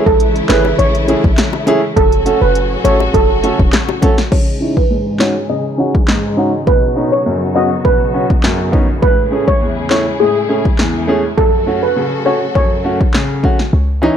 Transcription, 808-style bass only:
0, 0, Header, 1, 2, 480
1, 0, Start_track
1, 0, Tempo, 588235
1, 1605, Time_signature, 4, 2, 24, 8
1, 11560, End_track
2, 0, Start_track
2, 0, Title_t, "808-style bass"
2, 0, Program_c, 0, 38
2, 53, Note_on_c, 0, 33, 91
2, 337, Note_off_c, 0, 33, 0
2, 404, Note_on_c, 0, 32, 92
2, 598, Note_off_c, 0, 32, 0
2, 644, Note_on_c, 0, 33, 109
2, 941, Note_off_c, 0, 33, 0
2, 1014, Note_on_c, 0, 33, 88
2, 1104, Note_off_c, 0, 33, 0
2, 1605, Note_on_c, 0, 30, 110
2, 1901, Note_off_c, 0, 30, 0
2, 1972, Note_on_c, 0, 30, 94
2, 2257, Note_off_c, 0, 30, 0
2, 2324, Note_on_c, 0, 32, 96
2, 2518, Note_off_c, 0, 32, 0
2, 2564, Note_on_c, 0, 30, 100
2, 2860, Note_off_c, 0, 30, 0
2, 2932, Note_on_c, 0, 28, 99
2, 3023, Note_off_c, 0, 28, 0
2, 11204, Note_on_c, 0, 37, 105
2, 11501, Note_off_c, 0, 37, 0
2, 11560, End_track
0, 0, End_of_file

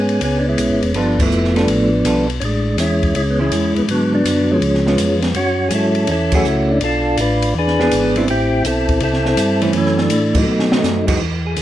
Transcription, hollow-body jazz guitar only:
0, 0, Header, 1, 2, 480
1, 0, Start_track
1, 0, Tempo, 366524
1, 1244, Time_signature, 4, 2, 24, 8
1, 15214, End_track
2, 0, Start_track
2, 0, Title_t, "Hollow-body jazz guitar"
2, 0, Program_c, 0, 26
2, 1240, Note_on_c, 0, 55, 53
2, 1243, Note_on_c, 0, 59, 51
2, 1254, Note_on_c, 0, 65, 57
2, 1257, Note_on_c, 0, 69, 65
2, 1529, Note_off_c, 0, 55, 0
2, 1530, Note_off_c, 0, 59, 0
2, 1536, Note_off_c, 0, 65, 0
2, 1538, Note_off_c, 0, 69, 0
2, 2037, Note_on_c, 0, 55, 57
2, 2048, Note_on_c, 0, 69, 69
2, 2051, Note_on_c, 0, 59, 59
2, 2051, Note_on_c, 0, 65, 59
2, 2186, Note_off_c, 0, 55, 0
2, 2192, Note_off_c, 0, 69, 0
2, 2193, Note_off_c, 0, 59, 0
2, 2193, Note_off_c, 0, 65, 0
2, 2691, Note_on_c, 0, 55, 57
2, 2697, Note_on_c, 0, 59, 59
2, 2697, Note_on_c, 0, 65, 64
2, 2699, Note_on_c, 0, 69, 66
2, 2976, Note_off_c, 0, 55, 0
2, 2979, Note_off_c, 0, 59, 0
2, 2979, Note_off_c, 0, 65, 0
2, 2980, Note_off_c, 0, 69, 0
2, 4442, Note_on_c, 0, 56, 70
2, 4450, Note_on_c, 0, 61, 65
2, 4459, Note_on_c, 0, 64, 69
2, 5054, Note_off_c, 0, 56, 0
2, 5058, Note_off_c, 0, 61, 0
2, 5063, Note_off_c, 0, 64, 0
2, 6380, Note_on_c, 0, 56, 62
2, 6387, Note_on_c, 0, 59, 65
2, 6387, Note_on_c, 0, 65, 63
2, 6983, Note_off_c, 0, 56, 0
2, 6986, Note_off_c, 0, 59, 0
2, 6986, Note_off_c, 0, 65, 0
2, 8285, Note_on_c, 0, 54, 66
2, 8295, Note_on_c, 0, 57, 64
2, 8302, Note_on_c, 0, 64, 66
2, 8307, Note_on_c, 0, 68, 72
2, 8431, Note_off_c, 0, 54, 0
2, 8436, Note_off_c, 0, 57, 0
2, 8439, Note_off_c, 0, 64, 0
2, 8442, Note_off_c, 0, 68, 0
2, 10202, Note_on_c, 0, 52, 70
2, 10209, Note_on_c, 0, 62, 83
2, 10212, Note_on_c, 0, 59, 73
2, 10224, Note_on_c, 0, 68, 78
2, 10650, Note_off_c, 0, 52, 0
2, 10654, Note_off_c, 0, 62, 0
2, 10655, Note_off_c, 0, 59, 0
2, 10662, Note_off_c, 0, 68, 0
2, 10685, Note_on_c, 0, 55, 68
2, 10699, Note_on_c, 0, 60, 78
2, 10703, Note_on_c, 0, 64, 77
2, 10829, Note_off_c, 0, 55, 0
2, 10836, Note_off_c, 0, 60, 0
2, 10839, Note_off_c, 0, 64, 0
2, 12590, Note_on_c, 0, 52, 75
2, 12593, Note_on_c, 0, 57, 82
2, 12604, Note_on_c, 0, 61, 83
2, 13204, Note_off_c, 0, 52, 0
2, 13205, Note_off_c, 0, 57, 0
2, 13211, Note_off_c, 0, 61, 0
2, 14032, Note_on_c, 0, 54, 78
2, 14038, Note_on_c, 0, 57, 80
2, 14043, Note_on_c, 0, 63, 76
2, 14484, Note_off_c, 0, 54, 0
2, 14487, Note_off_c, 0, 57, 0
2, 14489, Note_off_c, 0, 63, 0
2, 14501, Note_on_c, 0, 52, 68
2, 14501, Note_on_c, 0, 56, 75
2, 14512, Note_on_c, 0, 63, 74
2, 14514, Note_on_c, 0, 66, 75
2, 14656, Note_off_c, 0, 52, 0
2, 14656, Note_off_c, 0, 56, 0
2, 14661, Note_off_c, 0, 63, 0
2, 14662, Note_off_c, 0, 66, 0
2, 15214, End_track
0, 0, End_of_file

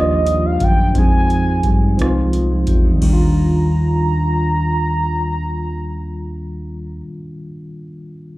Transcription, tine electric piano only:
0, 0, Header, 1, 2, 480
1, 0, Start_track
1, 0, Key_signature, -3, "major"
1, 0, Tempo, 689655
1, 658, Time_signature, 6, 3, 24, 8
1, 5830, End_track
2, 0, Start_track
2, 0, Title_t, "Tine electric piano"
2, 0, Program_c, 0, 4
2, 0, Control_c, 0, 64, 127
2, 0, Note_on_c, 0, 51, 53
2, 0, Note_on_c, 0, 53, 57
2, 0, Note_on_c, 0, 58, 54
2, 0, Note_on_c, 0, 62, 63
2, 0, Note_on_c, 0, 65, 52
2, 0, Note_on_c, 0, 67, 79
2, 10, Note_off_c, 0, 67, 0
2, 10, Note_on_c, 0, 67, 59
2, 560, Note_off_c, 0, 53, 0
2, 565, Note_off_c, 0, 58, 0
2, 573, Note_off_c, 0, 51, 0
2, 599, Note_off_c, 0, 67, 0
2, 653, Note_on_c, 0, 53, 59
2, 663, Note_on_c, 0, 56, 63
2, 667, Control_c, 0, 64, 0
2, 672, Note_off_c, 0, 62, 0
2, 672, Note_on_c, 0, 60, 59
2, 673, Note_off_c, 0, 65, 0
2, 680, Note_on_c, 0, 63, 60
2, 690, Note_on_c, 0, 68, 80
2, 777, Control_c, 0, 64, 127
2, 1281, Note_off_c, 0, 53, 0
2, 1286, Note_off_c, 0, 56, 0
2, 1290, Note_off_c, 0, 60, 0
2, 1294, Note_off_c, 0, 63, 0
2, 1299, Note_off_c, 0, 68, 0
2, 1373, Note_on_c, 0, 53, 64
2, 1382, Note_on_c, 0, 56, 58
2, 1389, Note_on_c, 0, 60, 56
2, 1399, Note_on_c, 0, 63, 59
2, 1410, Note_on_c, 0, 65, 74
2, 2001, Note_off_c, 0, 53, 0
2, 2005, Note_off_c, 0, 56, 0
2, 2009, Note_off_c, 0, 60, 0
2, 2014, Note_off_c, 0, 63, 0
2, 2019, Note_off_c, 0, 65, 0
2, 2037, Note_on_c, 0, 51, 61
2, 2072, Note_on_c, 0, 55, 60
2, 2107, Note_on_c, 0, 58, 58
2, 2108, Control_c, 0, 64, 0
2, 2146, Note_on_c, 0, 62, 54
2, 2180, Note_on_c, 0, 65, 71
2, 2220, Control_c, 0, 64, 127
2, 4809, Note_off_c, 0, 51, 0
2, 4843, Note_off_c, 0, 55, 0
2, 4879, Note_off_c, 0, 58, 0
2, 4917, Note_off_c, 0, 62, 0
2, 4952, Note_off_c, 0, 65, 0
2, 5830, End_track
0, 0, End_of_file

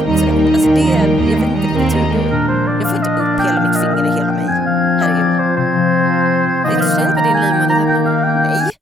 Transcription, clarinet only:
0, 0, Header, 1, 2, 480
1, 0, Start_track
1, 0, Tempo, 371747
1, 90, Time_signature, 12, 3, 24, 8
1, 3448, Tempo, 359712
1, 11495, End_track
2, 0, Start_track
2, 0, Title_t, "Clarinet"
2, 0, Program_c, 0, 71
2, 2982, Note_on_c, 0, 62, 51
2, 3641, Note_off_c, 0, 62, 0
2, 3690, Note_on_c, 0, 62, 57
2, 5115, Note_off_c, 0, 62, 0
2, 5140, Note_on_c, 0, 62, 52
2, 5869, Note_on_c, 0, 60, 55
2, 5889, Note_off_c, 0, 62, 0
2, 7296, Note_off_c, 0, 60, 0
2, 7304, Note_on_c, 0, 60, 59
2, 8752, Note_on_c, 0, 58, 55
2, 8772, Note_off_c, 0, 60, 0
2, 9466, Note_off_c, 0, 58, 0
2, 9472, Note_on_c, 0, 58, 55
2, 10167, Note_off_c, 0, 58, 0
2, 10173, Note_on_c, 0, 58, 58
2, 10875, Note_off_c, 0, 58, 0
2, 10899, Note_on_c, 0, 58, 60
2, 11352, Note_off_c, 0, 58, 0
2, 11495, End_track
0, 0, End_of_file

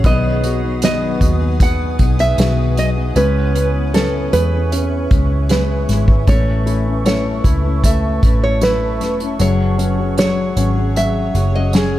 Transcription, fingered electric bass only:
0, 0, Header, 1, 2, 480
1, 0, Start_track
1, 0, Key_signature, 4, "minor"
1, 0, Tempo, 779221
1, 26, Time_signature, 4, 2, 24, 8
1, 7383, End_track
2, 0, Start_track
2, 0, Title_t, "Fingered electric bass"
2, 0, Program_c, 0, 33
2, 25, Note_on_c, 0, 35, 102
2, 721, Note_off_c, 0, 35, 0
2, 744, Note_on_c, 0, 39, 83
2, 1201, Note_off_c, 0, 39, 0
2, 1227, Note_on_c, 0, 35, 89
2, 1450, Note_off_c, 0, 35, 0
2, 1466, Note_on_c, 0, 35, 82
2, 1922, Note_off_c, 0, 35, 0
2, 1945, Note_on_c, 0, 37, 100
2, 2641, Note_off_c, 0, 37, 0
2, 2666, Note_on_c, 0, 40, 77
2, 3122, Note_off_c, 0, 40, 0
2, 3150, Note_on_c, 0, 37, 94
2, 3604, Note_off_c, 0, 37, 0
2, 3627, Note_on_c, 0, 32, 80
2, 3850, Note_off_c, 0, 32, 0
2, 3867, Note_on_c, 0, 33, 95
2, 4562, Note_off_c, 0, 33, 0
2, 4586, Note_on_c, 0, 37, 72
2, 5042, Note_off_c, 0, 37, 0
2, 5070, Note_on_c, 0, 33, 77
2, 5549, Note_off_c, 0, 33, 0
2, 5549, Note_on_c, 0, 28, 87
2, 5771, Note_off_c, 0, 28, 0
2, 5789, Note_on_c, 0, 30, 90
2, 6483, Note_off_c, 0, 30, 0
2, 6508, Note_on_c, 0, 32, 77
2, 6963, Note_off_c, 0, 32, 0
2, 6989, Note_on_c, 0, 30, 94
2, 7383, Note_off_c, 0, 30, 0
2, 7383, End_track
0, 0, End_of_file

